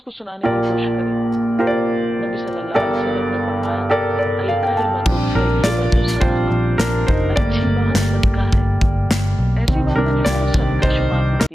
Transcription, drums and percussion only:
5.06 kick medium
5.06 crash medium
5.64 snare medium
5.64 clap medium
5.92 kick medium
6.07 snare soft
6.21 kick medium
6.80 snare medium
6.80 clap medium
7.08 kick medium
7.37 kick medium
7.95 snare medium
7.95 clap medium
8.23 kick medium
8.53 kick medium
8.81 kick medium
9.11 snare medium
9.11 clap medium
9.68 kick medium
10.26 snare loud
10.26 clap medium
10.54 kick medium
10.83 kick medium
11.41 snare medium
11.41 clap medium

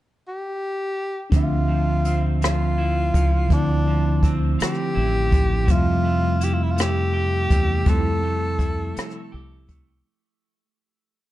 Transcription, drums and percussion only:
1.32 kick loud
1.32 closed hi-hat medium
2.05 closed hi-hat medium
2.42 cross-stick medium
2.42 closed hi-hat medium
3.14 kick medium
3.14 closed hi-hat medium
3.50 kick medium
3.50 closed hi-hat medium
4.23 kick medium
4.23 closed hi-hat medium
4.60 cross-stick medium
4.60 closed hi-hat medium
5.32 kick medium
5.32 closed hi-hat medium
5.68 kick loud
5.68 closed hi-hat medium
6.41 closed hi-hat medium
6.78 cross-stick medium
6.78 closed hi-hat medium
7.50 kick medium
7.50 closed hi-hat medium
7.86 kick medium
7.86 closed hi-hat medium
8.59 kick medium
8.59 closed hi-hat medium
8.97 cross-stick loud
8.97 closed hi-hat medium
9.69 kick medium
9.69 closed hi-hat medium

